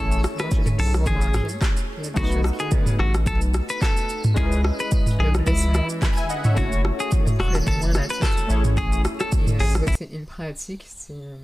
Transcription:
Already playing: A1 A3 C#4 E4 G#4 A4 C#5
0.12 shaker
0.24 cross-stick, shaker
0.39 B4, cross-stick, shaker
0.51 kick, shaker
0.66 mid tom, shaker
0.79 B1 A4, open hi-hat
0.94 cross-stick, shaker
1.06 A1 G#4, kick, shaker
1.21 shaker
1.34 cross-stick, mid tom, shaker
1.49 shaker
1.61 kick, cross-stick, clap, shaker
1.77 shaker
2.04 shaker
2.14 B1 A3 B3 C#4 F#4, kick, shaker
2.19 B4
2.23 D#4
2.32 shaker
2.44 cross-stick
2.59 G#4, shaker
2.71 kick, shaker
2.86 mid tom, shaker
2.99 A1 F#4, cross-stick
3.14 cross-stick, shaker
3.26 B1 A4, kick, shaker
3.41 shaker
3.54 cross-stick, shaker
3.69 B4, shaker
3.82 A4, kick, cross-stick, clap, shaker
3.97 shaker
4.09 shaker
4.24 mid tom, shaker
4.34 C#2 G#3 C#4 E4 G#4 D#5, kick, shaker
4.39 A#4
4.46 B4
4.52 shaker
4.64 cross-stick
4.79 B4, shaker
4.91 kick, shaker
5.06 mid tom, shaker
5.19 B1 G#4
5.34 cross-stick, shaker
5.46 C#2 E4, kick, shaker
5.62 shaker
5.74 cross-stick, shaker
5.89 shaker
6.02 G#5 B5, kick, cross-stick, clap, shaker
6.17 E5 G#5, shaker
6.29 D#5 F#5, shaker
6.44 C#5 E5, mid tom, shaker
6.55 F#1 A3 C#4 E4 F#4, kick, shaker
6.60 C#5
6.72 shaker
6.85 cross-stick
7.00 G#4, shaker
7.12 kick, shaker
7.27 mid tom, shaker
7.39 E1 F#4, cross-stick
7.55 cross-stick, shaker
7.67 F#1 A4, kick, shaker
7.82 shaker
7.94 cross-stick, shaker
8.10 B4, shaker
8.22 A4, kick, cross-stick, clap, shaker
8.37 shaker
8.47 A1 A3 C#4 E4 G#4, shaker
8.52 C#5
8.64 mid tom, shaker
8.77 G#4, kick, shaker
8.92 shaker
9.05 cross-stick, shaker
9.20 A4, cross-stick, shaker
9.32 kick, shaker
9.47 mid tom, shaker
9.59 A1 G#4, open hi-hat
9.75 cross-stick, shaker
9.87 G#1 E4, kick, shaker

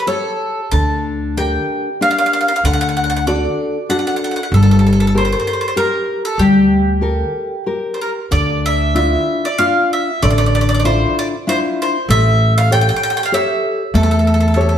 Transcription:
0.07 G4 A4 C#5
0.71 D2 D3 A5
1.37 D4 G4 A#4 G5
2.01 D4 G4 A#4 F5
2.11 F5
2.18 F5
2.26 F5
2.33 F5
2.41 F5
2.48 F5
2.56 F5
2.64 D2 D3 F#5
2.73 F#5
2.81 F#5
2.89 F#5
2.97 F#5
3.04 F#5
3.10 F#5
3.16 F#5
3.27 D4 F#4 A4 D5
3.89 D4 F#4 A4 F#5
3.99 F#5
4.07 F#5
4.16 F#5
4.24 F#5
4.31 F#5
4.36 F#5
4.43 F#5
4.52 G1 G3 A4
4.63 A4
4.71 A4
4.79 A4
4.87 A4
4.93 A4
5.00 A4
5.07 A4
5.15 G4 A4 A#4 C5
5.25 C5
5.32 C5
5.40 C5
5.47 C5
5.53 C5
5.61 C5
5.68 C5
5.76 G4 A#4
6.25 A4
6.38 D2 G3 G4
7.01 G4 A4 A#4
7.66 G4 A#4
7.94 C5
8.01 A#4
8.31 D2 D3 D5
8.66 E5
8.95 D4 E4 F4 E5
9.45 D5
9.58 D4 F4 F5
9.93 E5
10.22 A1 D3 D5
10.30 D5
10.38 D5
10.46 D5
10.55 D5
10.61 D5
10.69 D5
10.74 D5
10.80 D5
10.84 D4 E4 F4 C5
11.19 D5
11.47 D4 E4 F4 C5
11.82 C5
12.09 A1 A3 E5
12.58 F5
12.71 G4 A4 C#5 G5
12.81 G5
12.89 G5
12.96 G5
13.03 G5
13.10 G5
13.17 G5
13.23 F5 G5
13.32 G4 A4 C#5 E5
13.94 E2 A3 A4
14.03 A4
14.11 A4
14.19 A4
14.27 A4
14.34 A4
14.40 A4
14.48 A4
14.54 G4 A4 C#5
14.61 A4
14.69 A4

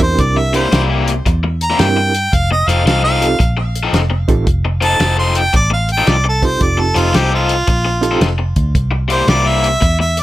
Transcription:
0.00 E2 C4 D4 E4 G4 A#4 C5, kick, closed hi-hat
0.19 C2 D5, kick, closed hi-hat
0.37 E5, muted overdriven electric guitar stroke
0.53 C3 G3 A#3 E4 C5, closed hi-hat
0.72 C2 C3 G3 A#3 E4, snare, closed hi-hat
0.89 C3 G3 A#3 E4
1.08 closed hi-hat
1.26 E2, muted overdriven electric guitar stroke, kick, closed hi-hat
1.43 muted overdriven electric guitar stroke
1.61 A#5, closed hi-hat
1.70 C3 G3 A#3 E4
1.79 G2 C4 D4 E4 G4 A#4 G5, snare, closed hi-hat
1.97 muted overdriven electric guitar stroke
2.15 closed hi-hat
2.33 F1 F5, kick, closed hi-hat
2.51 D#5, muted overdriven electric guitar stroke
2.68 F1 F3 C4 D#4 A4 F5, closed hi-hat
2.86 C2 F3 C4 D#4 A4 F5, snare, closed hi-hat
3.04 F3 C4 D#4 A4 F5
3.21 C4 D#4 F4 G4 A4, closed hi-hat
3.39 A#1, muted overdriven electric guitar stroke, kick, closed hi-hat
3.57 muted overdriven electric guitar stroke
3.75 closed hi-hat
3.83 F3 C4 D#4 A4
3.93 F1, snare, closed hi-hat
4.10 muted overdriven electric guitar stroke
4.28 A1 C4 D#4 F4 G4 A4, kick, closed hi-hat
4.47 F1, kick, closed hi-hat
4.65 muted overdriven electric guitar stroke
4.81 F3 C4 D#4 A4 A5, closed hi-hat
5.00 F1 F3 C4 D#4 A4, snare, closed hi-hat
5.17 F3 C4 D#4 A4 C6
5.35 G5, closed hi-hat
5.53 A1 D5, muted overdriven electric guitar stroke, kick, closed hi-hat
5.70 F5, muted overdriven electric guitar stroke
5.89 G5, closed hi-hat
5.98 F3 C4 D#4 A4
6.07 C2 D5, snare, closed hi-hat
6.24 muted overdriven electric guitar stroke
6.29 A4
6.42 C4 D#4 F4 G4 A4 C5, kick, closed hi-hat
6.61 F1 D5, kick, closed hi-hat
6.78 A4, muted overdriven electric guitar stroke
6.95 F1 F3 C4 D#4 F4 A4, closed hi-hat
7.13 C2 F3 C4 D#4 G4 A4, snare, closed hi-hat
7.31 F3 C4 D#4 F4 A4
7.49 closed hi-hat
7.67 A#1, muted overdriven electric guitar stroke, kick, closed hi-hat
7.85 muted overdriven electric guitar stroke
8.01 C4 D#4 F4 G4 A4, closed hi-hat
8.11 F3 C4 D#4 A4
8.21 F1, snare, closed hi-hat
8.38 muted overdriven electric guitar stroke
8.56 D2, kick, closed hi-hat
8.75 C2, kick, closed hi-hat
8.91 muted overdriven electric guitar stroke
9.08 C3 G3 A#3 E4 C5, closed hi-hat
9.28 C2 C3 G3 A#3 E4 D5, snare, closed hi-hat
9.44 C3 G3 A#3 E4 E5
9.64 closed hi-hat
9.81 E2, muted overdriven electric guitar stroke, kick, closed hi-hat
9.99 E5, muted overdriven electric guitar stroke
10.17 closed hi-hat

